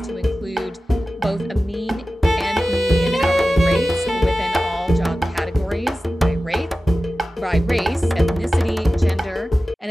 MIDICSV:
0, 0, Header, 1, 5, 480
1, 0, Start_track
1, 0, Key_signature, 3, "major"
1, 0, Tempo, 331309
1, 343, Time_signature, 12, 3, 24, 8
1, 14113, End_track
2, 0, Start_track
2, 0, Title_t, "Fiddle"
2, 0, Program_c, 0, 110
2, 3246, Note_on_c, 0, 69, 102
2, 3465, Note_off_c, 0, 69, 0
2, 3489, Note_on_c, 0, 69, 93
2, 3747, Note_on_c, 0, 71, 110
2, 3768, Note_off_c, 0, 69, 0
2, 4442, Note_on_c, 0, 73, 105
2, 4464, Note_off_c, 0, 71, 0
2, 5162, Note_off_c, 0, 73, 0
2, 5185, Note_on_c, 0, 73, 104
2, 5437, Note_on_c, 0, 71, 100
2, 5459, Note_off_c, 0, 73, 0
2, 5914, Note_on_c, 0, 69, 93
2, 5935, Note_off_c, 0, 71, 0
2, 6138, Note_off_c, 0, 69, 0
2, 6164, Note_on_c, 0, 69, 85
2, 7045, Note_off_c, 0, 69, 0
2, 14113, End_track
3, 0, Start_track
3, 0, Title_t, "Bombo"
3, 335, Note_on_c, 9, 43, 94
3, 479, Note_off_c, 9, 43, 0
3, 822, Note_on_c, 9, 37, 107
3, 967, Note_off_c, 9, 37, 0
3, 1293, Note_on_c, 9, 43, 103
3, 1438, Note_off_c, 9, 43, 0
3, 1538, Note_on_c, 9, 37, 31
3, 1683, Note_off_c, 9, 37, 0
3, 1773, Note_on_c, 9, 37, 96
3, 1918, Note_off_c, 9, 37, 0
3, 2253, Note_on_c, 9, 43, 106
3, 2398, Note_off_c, 9, 43, 0
3, 2742, Note_on_c, 9, 37, 90
3, 2887, Note_off_c, 9, 37, 0
3, 3005, Note_on_c, 9, 37, 33
3, 3149, Note_off_c, 9, 37, 0
3, 3230, Note_on_c, 9, 43, 120
3, 3375, Note_off_c, 9, 43, 0
3, 3720, Note_on_c, 9, 37, 116
3, 3865, Note_off_c, 9, 37, 0
3, 4214, Note_on_c, 9, 43, 100
3, 4359, Note_off_c, 9, 43, 0
3, 4687, Note_on_c, 9, 37, 108
3, 4832, Note_off_c, 9, 37, 0
3, 5174, Note_on_c, 9, 37, 35
3, 5174, Note_on_c, 9, 43, 106
3, 5318, Note_off_c, 9, 37, 0
3, 5318, Note_off_c, 9, 43, 0
3, 6121, Note_on_c, 9, 43, 96
3, 6266, Note_off_c, 9, 43, 0
3, 6609, Note_on_c, 9, 37, 114
3, 6754, Note_off_c, 9, 37, 0
3, 7085, Note_on_c, 9, 43, 110
3, 7230, Note_off_c, 9, 43, 0
3, 7569, Note_on_c, 9, 37, 107
3, 7714, Note_off_c, 9, 37, 0
3, 8035, Note_on_c, 9, 37, 39
3, 8035, Note_on_c, 9, 43, 113
3, 8180, Note_off_c, 9, 37, 0
3, 8180, Note_off_c, 9, 43, 0
3, 8502, Note_on_c, 9, 37, 109
3, 8647, Note_off_c, 9, 37, 0
3, 8996, Note_on_c, 9, 43, 121
3, 9141, Note_off_c, 9, 43, 0
3, 9472, Note_on_c, 9, 37, 124
3, 9617, Note_off_c, 9, 37, 0
3, 9952, Note_on_c, 9, 43, 115
3, 10097, Note_off_c, 9, 43, 0
3, 10428, Note_on_c, 9, 37, 124
3, 10572, Note_off_c, 9, 37, 0
3, 10909, Note_on_c, 9, 37, 37
3, 10909, Note_on_c, 9, 43, 124
3, 11054, Note_off_c, 9, 37, 0
3, 11054, Note_off_c, 9, 43, 0
3, 11388, Note_on_c, 9, 37, 111
3, 11533, Note_off_c, 9, 37, 0
3, 11864, Note_on_c, 9, 43, 125
3, 12009, Note_off_c, 9, 43, 0
3, 12354, Note_on_c, 9, 37, 127
3, 12499, Note_off_c, 9, 37, 0
3, 12827, Note_on_c, 9, 37, 36
3, 12827, Note_on_c, 9, 43, 110
3, 12972, Note_off_c, 9, 37, 0
3, 12972, Note_off_c, 9, 43, 0
3, 13319, Note_on_c, 9, 37, 111
3, 13464, Note_off_c, 9, 37, 0
3, 13802, Note_on_c, 9, 37, 39
3, 13802, Note_on_c, 9, 43, 113
3, 13947, Note_off_c, 9, 37, 0
3, 13947, Note_off_c, 9, 43, 0
3, 14113, End_track
4, 0, Start_track
4, 0, Title_t, "Djembe"
4, 351, Note_on_c, 9, 64, 68
4, 496, Note_off_c, 9, 64, 0
4, 593, Note_on_c, 9, 62, 22
4, 738, Note_off_c, 9, 62, 0
4, 831, Note_on_c, 9, 62, 75
4, 976, Note_off_c, 9, 62, 0
4, 1074, Note_on_c, 9, 62, 22
4, 1219, Note_off_c, 9, 62, 0
4, 1306, Note_on_c, 9, 62, 24
4, 1306, Note_on_c, 9, 63, 76
4, 1306, Note_on_c, 9, 64, 75
4, 1451, Note_off_c, 9, 62, 0
4, 1451, Note_off_c, 9, 63, 0
4, 1451, Note_off_c, 9, 64, 0
4, 1784, Note_on_c, 9, 62, 73
4, 1929, Note_off_c, 9, 62, 0
4, 2261, Note_on_c, 9, 64, 70
4, 2406, Note_off_c, 9, 64, 0
4, 2506, Note_on_c, 9, 62, 22
4, 2651, Note_off_c, 9, 62, 0
4, 2747, Note_on_c, 9, 62, 70
4, 2747, Note_on_c, 9, 63, 73
4, 2892, Note_off_c, 9, 62, 0
4, 2892, Note_off_c, 9, 63, 0
4, 3228, Note_on_c, 9, 62, 26
4, 3228, Note_on_c, 9, 64, 81
4, 3232, Note_on_c, 9, 63, 120
4, 3373, Note_off_c, 9, 62, 0
4, 3373, Note_off_c, 9, 64, 0
4, 3377, Note_off_c, 9, 63, 0
4, 3484, Note_on_c, 9, 62, 85
4, 3629, Note_off_c, 9, 62, 0
4, 3714, Note_on_c, 9, 63, 88
4, 3721, Note_on_c, 9, 62, 84
4, 3859, Note_off_c, 9, 63, 0
4, 3865, Note_off_c, 9, 62, 0
4, 3955, Note_on_c, 9, 63, 80
4, 3968, Note_off_c, 9, 63, 0
4, 3968, Note_on_c, 9, 63, 61
4, 4113, Note_off_c, 9, 63, 0
4, 4193, Note_on_c, 9, 63, 84
4, 4210, Note_on_c, 9, 64, 88
4, 4338, Note_off_c, 9, 63, 0
4, 4355, Note_off_c, 9, 64, 0
4, 4676, Note_on_c, 9, 63, 114
4, 4678, Note_on_c, 9, 62, 82
4, 4820, Note_off_c, 9, 63, 0
4, 4823, Note_off_c, 9, 62, 0
4, 4910, Note_on_c, 9, 62, 92
4, 4921, Note_on_c, 9, 63, 69
4, 5055, Note_off_c, 9, 62, 0
4, 5066, Note_off_c, 9, 63, 0
4, 5160, Note_on_c, 9, 63, 86
4, 5164, Note_on_c, 9, 64, 87
4, 5304, Note_off_c, 9, 63, 0
4, 5308, Note_off_c, 9, 64, 0
4, 5380, Note_on_c, 9, 63, 91
4, 5410, Note_on_c, 9, 62, 27
4, 5524, Note_off_c, 9, 63, 0
4, 5555, Note_off_c, 9, 62, 0
4, 5638, Note_on_c, 9, 63, 82
4, 5648, Note_on_c, 9, 62, 86
4, 5783, Note_off_c, 9, 63, 0
4, 5793, Note_off_c, 9, 62, 0
4, 5883, Note_on_c, 9, 63, 65
4, 6028, Note_off_c, 9, 63, 0
4, 6116, Note_on_c, 9, 62, 25
4, 6116, Note_on_c, 9, 64, 91
4, 6261, Note_off_c, 9, 62, 0
4, 6261, Note_off_c, 9, 64, 0
4, 6589, Note_on_c, 9, 62, 113
4, 6596, Note_off_c, 9, 62, 0
4, 6596, Note_on_c, 9, 62, 86
4, 6741, Note_off_c, 9, 62, 0
4, 6853, Note_on_c, 9, 63, 65
4, 6998, Note_off_c, 9, 63, 0
4, 7072, Note_on_c, 9, 63, 78
4, 7090, Note_on_c, 9, 64, 86
4, 7217, Note_off_c, 9, 63, 0
4, 7235, Note_off_c, 9, 64, 0
4, 7319, Note_on_c, 9, 62, 90
4, 7464, Note_off_c, 9, 62, 0
4, 7559, Note_on_c, 9, 63, 92
4, 7560, Note_on_c, 9, 62, 84
4, 7704, Note_off_c, 9, 63, 0
4, 7705, Note_off_c, 9, 62, 0
4, 7788, Note_on_c, 9, 62, 111
4, 7810, Note_on_c, 9, 63, 67
4, 7933, Note_off_c, 9, 62, 0
4, 7955, Note_off_c, 9, 63, 0
4, 8054, Note_on_c, 9, 64, 83
4, 8199, Note_off_c, 9, 64, 0
4, 8277, Note_on_c, 9, 63, 91
4, 8283, Note_on_c, 9, 62, 28
4, 8422, Note_off_c, 9, 63, 0
4, 8428, Note_off_c, 9, 62, 0
4, 8512, Note_on_c, 9, 62, 86
4, 8525, Note_off_c, 9, 62, 0
4, 8525, Note_on_c, 9, 62, 84
4, 8670, Note_off_c, 9, 62, 0
4, 8759, Note_on_c, 9, 63, 89
4, 8904, Note_off_c, 9, 63, 0
4, 9000, Note_on_c, 9, 62, 26
4, 9000, Note_on_c, 9, 64, 87
4, 9001, Note_off_c, 9, 62, 0
4, 9001, Note_on_c, 9, 62, 116
4, 9144, Note_off_c, 9, 64, 0
4, 9146, Note_off_c, 9, 62, 0
4, 9481, Note_on_c, 9, 62, 83
4, 9493, Note_on_c, 9, 63, 85
4, 9626, Note_off_c, 9, 62, 0
4, 9638, Note_off_c, 9, 63, 0
4, 9717, Note_on_c, 9, 63, 65
4, 9725, Note_on_c, 9, 62, 90
4, 9862, Note_off_c, 9, 63, 0
4, 9870, Note_off_c, 9, 62, 0
4, 9965, Note_on_c, 9, 63, 78
4, 9965, Note_on_c, 9, 64, 88
4, 10109, Note_off_c, 9, 64, 0
4, 10110, Note_off_c, 9, 63, 0
4, 10437, Note_on_c, 9, 62, 88
4, 10581, Note_off_c, 9, 62, 0
4, 10685, Note_on_c, 9, 63, 67
4, 10830, Note_off_c, 9, 63, 0
4, 10914, Note_on_c, 9, 64, 85
4, 11059, Note_off_c, 9, 64, 0
4, 11148, Note_on_c, 9, 63, 123
4, 11164, Note_on_c, 9, 62, 27
4, 11277, Note_off_c, 9, 62, 0
4, 11277, Note_on_c, 9, 62, 93
4, 11293, Note_off_c, 9, 63, 0
4, 11393, Note_off_c, 9, 62, 0
4, 11393, Note_on_c, 9, 62, 79
4, 11396, Note_on_c, 9, 63, 85
4, 11513, Note_off_c, 9, 63, 0
4, 11513, Note_on_c, 9, 63, 88
4, 11538, Note_off_c, 9, 62, 0
4, 11628, Note_on_c, 9, 64, 89
4, 11637, Note_off_c, 9, 63, 0
4, 11637, Note_on_c, 9, 63, 62
4, 11746, Note_on_c, 9, 62, 95
4, 11773, Note_off_c, 9, 64, 0
4, 11782, Note_off_c, 9, 63, 0
4, 11871, Note_on_c, 9, 63, 103
4, 11877, Note_off_c, 9, 62, 0
4, 11877, Note_on_c, 9, 62, 26
4, 11877, Note_on_c, 9, 64, 80
4, 12000, Note_off_c, 9, 62, 0
4, 12000, Note_on_c, 9, 62, 87
4, 12016, Note_off_c, 9, 63, 0
4, 12022, Note_off_c, 9, 64, 0
4, 12115, Note_on_c, 9, 63, 79
4, 12127, Note_off_c, 9, 62, 0
4, 12127, Note_on_c, 9, 62, 26
4, 12226, Note_off_c, 9, 63, 0
4, 12226, Note_on_c, 9, 63, 89
4, 12272, Note_off_c, 9, 62, 0
4, 12358, Note_on_c, 9, 62, 87
4, 12362, Note_on_c, 9, 64, 85
4, 12371, Note_off_c, 9, 63, 0
4, 12469, Note_off_c, 9, 62, 0
4, 12469, Note_on_c, 9, 62, 84
4, 12507, Note_off_c, 9, 64, 0
4, 12582, Note_on_c, 9, 63, 109
4, 12605, Note_off_c, 9, 63, 0
4, 12605, Note_on_c, 9, 63, 62
4, 12613, Note_off_c, 9, 62, 0
4, 12706, Note_on_c, 9, 62, 84
4, 12750, Note_off_c, 9, 63, 0
4, 12820, Note_on_c, 9, 63, 81
4, 12843, Note_off_c, 9, 62, 0
4, 12843, Note_on_c, 9, 62, 27
4, 12843, Note_on_c, 9, 64, 94
4, 12946, Note_off_c, 9, 63, 0
4, 12946, Note_on_c, 9, 63, 88
4, 12987, Note_off_c, 9, 62, 0
4, 12987, Note_off_c, 9, 64, 0
4, 13066, Note_on_c, 9, 64, 84
4, 13078, Note_on_c, 9, 62, 24
4, 13091, Note_off_c, 9, 63, 0
4, 13173, Note_off_c, 9, 62, 0
4, 13173, Note_on_c, 9, 62, 78
4, 13211, Note_off_c, 9, 64, 0
4, 13310, Note_off_c, 9, 62, 0
4, 13310, Note_on_c, 9, 62, 84
4, 13455, Note_off_c, 9, 62, 0
4, 13554, Note_on_c, 9, 63, 72
4, 13699, Note_off_c, 9, 63, 0
4, 13788, Note_on_c, 9, 64, 92
4, 13933, Note_off_c, 9, 64, 0
4, 14031, Note_on_c, 9, 62, 26
4, 14113, Note_off_c, 9, 62, 0
4, 14113, End_track
5, 0, Start_track
5, 0, Title_t, "Drums"
5, 130, Note_on_c, 9, 56, 49
5, 275, Note_off_c, 9, 56, 0
5, 345, Note_on_c, 9, 63, 19
5, 345, Note_on_c, 9, 64, 57
5, 351, Note_on_c, 9, 56, 65
5, 490, Note_off_c, 9, 63, 0
5, 490, Note_off_c, 9, 64, 0
5, 496, Note_off_c, 9, 56, 0
5, 595, Note_on_c, 9, 63, 48
5, 740, Note_off_c, 9, 63, 0
5, 833, Note_on_c, 9, 56, 44
5, 978, Note_off_c, 9, 56, 0
5, 1317, Note_on_c, 9, 56, 46
5, 1318, Note_on_c, 9, 63, 73
5, 1462, Note_off_c, 9, 56, 0
5, 1463, Note_off_c, 9, 63, 0
5, 1553, Note_on_c, 9, 56, 46
5, 1698, Note_off_c, 9, 56, 0
5, 1795, Note_on_c, 9, 63, 21
5, 1795, Note_on_c, 9, 64, 65
5, 1940, Note_off_c, 9, 63, 0
5, 1940, Note_off_c, 9, 64, 0
5, 2026, Note_on_c, 9, 56, 50
5, 2029, Note_on_c, 9, 63, 54
5, 2171, Note_off_c, 9, 56, 0
5, 2173, Note_off_c, 9, 63, 0
5, 2519, Note_on_c, 9, 56, 48
5, 2663, Note_off_c, 9, 56, 0
5, 2768, Note_on_c, 9, 63, 76
5, 2913, Note_off_c, 9, 63, 0
5, 3000, Note_on_c, 9, 56, 43
5, 3145, Note_off_c, 9, 56, 0
5, 3251, Note_on_c, 9, 56, 70
5, 3257, Note_on_c, 9, 63, 25
5, 3257, Note_on_c, 9, 64, 80
5, 3396, Note_off_c, 9, 56, 0
5, 3402, Note_off_c, 9, 63, 0
5, 3402, Note_off_c, 9, 64, 0
5, 3499, Note_on_c, 9, 63, 27
5, 3644, Note_off_c, 9, 63, 0
5, 3724, Note_on_c, 9, 63, 28
5, 3736, Note_on_c, 9, 56, 54
5, 3868, Note_off_c, 9, 63, 0
5, 3881, Note_off_c, 9, 56, 0
5, 4203, Note_on_c, 9, 64, 85
5, 4218, Note_on_c, 9, 56, 54
5, 4348, Note_off_c, 9, 64, 0
5, 4363, Note_off_c, 9, 56, 0
5, 4442, Note_on_c, 9, 56, 54
5, 4444, Note_on_c, 9, 63, 63
5, 4587, Note_off_c, 9, 56, 0
5, 4588, Note_off_c, 9, 63, 0
5, 4934, Note_on_c, 9, 56, 59
5, 5078, Note_off_c, 9, 56, 0
5, 5175, Note_on_c, 9, 64, 83
5, 5319, Note_off_c, 9, 64, 0
5, 5400, Note_on_c, 9, 56, 62
5, 5545, Note_off_c, 9, 56, 0
5, 5657, Note_on_c, 9, 63, 24
5, 5801, Note_off_c, 9, 63, 0
5, 5887, Note_on_c, 9, 56, 56
5, 5898, Note_on_c, 9, 63, 57
5, 6032, Note_off_c, 9, 56, 0
5, 6043, Note_off_c, 9, 63, 0
5, 6115, Note_on_c, 9, 56, 71
5, 6118, Note_on_c, 9, 63, 21
5, 6118, Note_on_c, 9, 64, 69
5, 6260, Note_off_c, 9, 56, 0
5, 6263, Note_off_c, 9, 63, 0
5, 6263, Note_off_c, 9, 64, 0
5, 6376, Note_on_c, 9, 63, 24
5, 6521, Note_off_c, 9, 63, 0
5, 6596, Note_on_c, 9, 56, 56
5, 6622, Note_on_c, 9, 63, 25
5, 6741, Note_off_c, 9, 56, 0
5, 6767, Note_off_c, 9, 63, 0
5, 7092, Note_on_c, 9, 56, 57
5, 7094, Note_on_c, 9, 64, 82
5, 7237, Note_off_c, 9, 56, 0
5, 7239, Note_off_c, 9, 64, 0
5, 7319, Note_on_c, 9, 56, 54
5, 7321, Note_on_c, 9, 63, 56
5, 7464, Note_off_c, 9, 56, 0
5, 7466, Note_off_c, 9, 63, 0
5, 7799, Note_on_c, 9, 56, 55
5, 7944, Note_off_c, 9, 56, 0
5, 8050, Note_on_c, 9, 64, 74
5, 8195, Note_off_c, 9, 64, 0
5, 8279, Note_on_c, 9, 56, 50
5, 8423, Note_off_c, 9, 56, 0
5, 8529, Note_on_c, 9, 63, 24
5, 8674, Note_off_c, 9, 63, 0
5, 8759, Note_on_c, 9, 56, 51
5, 8777, Note_on_c, 9, 63, 51
5, 8904, Note_off_c, 9, 56, 0
5, 8922, Note_off_c, 9, 63, 0
5, 9009, Note_on_c, 9, 63, 22
5, 9009, Note_on_c, 9, 64, 73
5, 9010, Note_on_c, 9, 56, 64
5, 9154, Note_off_c, 9, 63, 0
5, 9154, Note_off_c, 9, 64, 0
5, 9155, Note_off_c, 9, 56, 0
5, 9252, Note_on_c, 9, 63, 23
5, 9397, Note_off_c, 9, 63, 0
5, 9480, Note_on_c, 9, 56, 51
5, 9494, Note_on_c, 9, 63, 23
5, 9625, Note_off_c, 9, 56, 0
5, 9639, Note_off_c, 9, 63, 0
5, 9956, Note_on_c, 9, 64, 77
5, 9958, Note_on_c, 9, 56, 58
5, 10101, Note_off_c, 9, 64, 0
5, 10103, Note_off_c, 9, 56, 0
5, 10201, Note_on_c, 9, 56, 56
5, 10345, Note_off_c, 9, 56, 0
5, 10672, Note_on_c, 9, 56, 56
5, 10817, Note_off_c, 9, 56, 0
5, 10919, Note_on_c, 9, 64, 80
5, 11064, Note_off_c, 9, 64, 0
5, 11157, Note_on_c, 9, 56, 62
5, 11302, Note_off_c, 9, 56, 0
5, 11409, Note_on_c, 9, 63, 24
5, 11553, Note_off_c, 9, 63, 0
5, 11632, Note_on_c, 9, 56, 60
5, 11643, Note_on_c, 9, 63, 57
5, 11777, Note_off_c, 9, 56, 0
5, 11788, Note_off_c, 9, 63, 0
5, 11878, Note_on_c, 9, 63, 26
5, 11878, Note_on_c, 9, 64, 72
5, 11883, Note_on_c, 9, 56, 71
5, 12022, Note_off_c, 9, 63, 0
5, 12022, Note_off_c, 9, 64, 0
5, 12028, Note_off_c, 9, 56, 0
5, 12364, Note_on_c, 9, 56, 60
5, 12509, Note_off_c, 9, 56, 0
5, 12829, Note_on_c, 9, 64, 82
5, 12841, Note_on_c, 9, 56, 57
5, 12973, Note_off_c, 9, 64, 0
5, 12986, Note_off_c, 9, 56, 0
5, 13069, Note_on_c, 9, 63, 67
5, 13075, Note_on_c, 9, 56, 59
5, 13213, Note_off_c, 9, 63, 0
5, 13220, Note_off_c, 9, 56, 0
5, 13557, Note_on_c, 9, 56, 62
5, 13701, Note_off_c, 9, 56, 0
5, 14021, Note_on_c, 9, 56, 66
5, 14113, Note_off_c, 9, 56, 0
5, 14113, End_track
0, 0, End_of_file